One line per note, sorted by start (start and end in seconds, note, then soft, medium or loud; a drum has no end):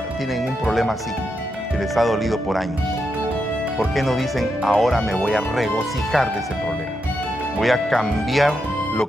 0.00 0.69 C2 medium
0.00 0.59 A3 soft
0.00 0.10 C4 soft
0.00 2.06 D4 soft
0.00 0.11 E4 medium
0.00 0.10 E5 medium
0.09 0.45 G3 soft
0.09 0.46 C4 soft
0.09 0.47 E4 medium
0.09 0.46 E4 medium
0.09 0.48 E5 medium
0.09 0.50 E5 medium
0.09 bodhran medium
0.30 bodhran soft
0.46 0.69 G3 medium
0.46 0.63 A4 medium
0.46 0.63 A5 medium
0.46 0.67 A5 medium
0.46 bodhran soft
0.63 1.75 A2 medium
0.63 0.82 F#4 medium
0.63 0.82 F#5 medium
0.63 0.84 F#5 loud
0.63 bodhran medium
0.84 bodhran medium
0.99 1.16 A3 medium
0.99 1.16 C4 soft
0.99 1.17 E4 medium
0.99 1.16 A4 medium
0.99 1.19 A5 medium
0.99 bodhran medium
1.16 1.53 A3 soft
1.16 1.53 C4 soft
1.16 1.54 E4 medium
1.16 1.37 F#4 medium
1.16 1.53 F#5 medium
1.16 1.40 F#5 medium
1.16 bodhran medium
1.37 1.52 E4 medium
1.37 1.54 E5 medium
1.37 bodhran soft
1.53 2.97 A3 soft
1.53 4.02 C4 soft
1.53 1.71 E4 medium
1.53 2.07 E4 medium
1.53 1.72 E5 medium
1.53 bodhran medium
1.70 2.76 D2 medium
1.70 2.39 D4 medium
1.70 2.43 D5 medium
1.70 bodhran medium
1.91 bodhran medium
2.06 2.23 F#3 soft
2.06 2.25 D4 soft
2.06 2.24 E4 medium
2.06 bodhran medium
2.24 2.60 F#3 soft
2.24 2.61 D4 soft
2.24 2.61 E4 medium
2.24 bodhran medium
2.44 bodhran soft
2.61 2.82 F#3 soft
2.61 2.97 D4 soft
2.61 4.03 E4 soft
2.61 bodhran medium
2.77 3.89 D2 medium
2.77 2.91 F#4 medium
2.77 2.98 F#5 medium
2.77 2.96 F#5 medium
2.77 bodhran medium
2.87 bodhran soft
2.93 2.97 B4 medium
2.93 3.14 A5 medium
2.93 3.13 A5 medium
2.97 3.13 A3 soft
2.97 3.14 D4 soft
2.97 3.14 F#4 medium
2.97 3.13 A4 medium
2.97 bodhran soft
3.13 3.49 A3 medium
3.13 3.49 D4 soft
3.13 3.50 F#4 medium
3.13 3.31 A4 medium
3.13 3.30 A5 medium
3.13 3.25 A5 medium
3.13 bodhran medium
3.24 3.33 F#5 medium
3.31 3.89 A2 medium
3.31 3.65 E4 medium
3.31 3.49 E5 medium
3.31 3.70 E5 medium
3.31 bodhran medium
3.50 3.66 A3 soft
3.50 3.67 D4 soft
3.50 3.68 F#4 soft
3.50 3.66 E5 medium
3.50 bodhran soft
3.67 5.09 A3 soft
3.67 4.03 D4 soft
3.67 3.83 F#4 medium
3.67 4.44 F#4 medium
3.67 3.85 F#5 medium
3.67 3.88 F#5 medium
3.67 bodhran medium
3.83 4.96 C2 medium
3.83 4.03 G4 medium
3.83 4.05 G5 medium
3.83 4.04 G5 loud
3.83 bodhran medium
4.03 4.19 C4 soft
4.03 4.20 D4 soft
4.03 4.19 E4 medium
4.03 4.20 E4 soft
4.03 4.23 E5 medium
4.03 4.21 E5 medium
4.03 bodhran soft
4.20 4.56 C4 soft
4.20 4.37 D4 medium
4.20 4.57 D4 medium
4.20 4.57 E4 soft
4.20 4.39 D5 medium
4.20 4.40 D5 medium
4.20 bodhran medium
4.37 4.96 G2 medium
4.37 4.50 C4 medium
4.37 4.50 C5 medium
4.37 4.52 C5 loud
4.37 bodhran medium
4.50 4.66 D5 medium
4.57 4.73 C4 soft
4.57 4.74 D4 soft
4.57 4.74 E4 medium
4.62 4.73 C4 medium
4.62 4.76 C5 medium
4.62 4.77 C5 medium
4.73 6.16 C4 soft
4.73 5.10 D4 soft
4.73 4.90 E4 medium
4.73 6.17 E4 medium
4.73 4.91 E5 medium
4.73 4.95 E5 medium
4.73 bodhran medium
4.90 6.02 D2 medium
4.90 5.11 F#4 medium
4.90 5.09 F#5 medium
4.90 5.14 F#5 loud
4.90 bodhran medium
5.09 5.26 A3 soft
5.09 5.27 D4 soft
5.09 5.28 F#4 medium
5.09 5.27 A4 medium
5.09 5.29 A5 loud
5.09 5.31 A5 medium
5.09 bodhran soft
5.27 5.63 A3 medium
5.27 5.64 D4 soft
5.27 5.64 F#4 medium
5.27 5.43 B4 medium
5.27 5.46 B5 medium
5.27 5.47 B5 medium
5.27 bodhran medium
5.44 6.02 A2 medium
5.44 5.63 A4 medium
5.44 5.64 A5 medium
5.44 bodhran medium
5.63 5.80 A3 soft
5.63 5.80 D4 soft
5.63 5.81 F#4 soft
5.63 5.80 C5 medium
5.63 5.83 C6 medium
5.63 5.81 C6 loud
5.63 bodhran soft
5.80 7.22 A3 soft
5.80 6.17 D4 soft
5.80 6.58 F#4 medium
5.80 5.96 B4 loud
5.80 6.00 B5 medium
5.80 5.98 B5 medium
5.80 bodhran medium
5.97 7.09 C2 medium
5.97 6.15 A4 medium
5.97 6.19 A5 loud
5.97 6.20 A5 loud
5.97 bodhran medium
6.08 bodhran soft
6.15 6.33 C4 soft
6.15 6.34 D4 soft
6.15 6.35 E4 medium
6.15 6.32 G4 medium
6.15 6.52 G5 medium
6.15 6.34 G5 loud
6.15 bodhran soft
6.34 6.69 C4 soft
6.34 6.70 D4 soft
6.34 6.70 E4 medium
6.34 6.50 F#4 medium
6.34 6.40 F#5 medium
6.34 bodhran medium
6.44 6.54 F#5 medium
6.51 7.09 G2 medium
6.51 6.88 E4 medium
6.51 6.91 E5 medium
6.51 6.82 E5 loud
6.51 bodhran medium
6.70 6.86 C4 soft
6.70 6.87 D4 soft
6.70 6.87 E4 medium
6.70 bodhran soft
6.86 8.28 C4 soft
6.86 7.22 D4 soft
6.86 8.29 E4 medium
6.86 bodhran medium
7.03 8.16 D2 medium
7.03 7.22 F#4 medium
7.03 7.25 F#5 loud
7.03 7.23 F#5 medium
7.03 bodhran medium
7.22 7.39 A3 soft
7.22 7.39 D4 soft
7.22 7.39 F#4 medium
7.22 7.38 A4 medium
7.22 7.40 A5 medium
7.22 7.41 A5 medium
7.22 bodhran soft
7.39 7.75 A3 medium
7.39 7.76 D4 soft
7.39 7.76 F#4 medium
7.39 7.57 A4 medium
7.39 7.50 A5 medium
7.39 7.57 A5 medium
7.39 bodhran medium
7.51 7.59 D5 medium
7.56 8.16 A2 medium
7.56 7.94 E4 medium
7.56 7.93 E5 medium
7.56 7.97 E5 loud
7.56 bodhran medium
7.76 7.92 A3 soft
7.76 7.94 D4 soft
7.76 7.94 F#4 soft
7.93 9.02 A3 soft
7.93 8.29 D4 soft
7.93 8.69 F#4 medium
7.93 8.10 F#4 medium
7.93 8.11 F#5 medium
7.93 8.12 F#5 medium
7.93 bodhran medium
8.09 9.02 C2 medium
8.09 8.29 G4 medium
8.09 8.30 G5 medium
8.09 bodhran medium
8.13 8.33 G5 loud
8.21 bodhran soft
8.29 8.45 C4 soft
8.29 8.47 D4 soft
8.29 8.47 E4 soft
8.29 8.47 A4 medium
8.29 8.50 A5 medium
8.29 8.42 A5 loud
8.29 bodhran soft
8.43 8.83 C4 soft
8.43 8.50 C6 medium
8.47 8.83 D4 soft
8.47 8.84 E4 medium
8.47 8.64 B4 medium
8.47 8.67 B5 medium
8.47 8.64 B5 medium
8.47 bodhran medium
8.63 9.02 G2 medium
8.63 9.02 C5 medium
8.63 9.02 C6 medium
8.63 9.02 C6 loud
8.63 bodhran medium
8.83 8.99 C4 soft
8.83 9.00 D4 soft
8.83 9.00 E4 medium
8.83 bodhran soft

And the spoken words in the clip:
tienen un problema así, que les ha dolido por años? ¿Por qué no dicen, ahora me voy a regocijar de ese problema? Voy a cambiar lo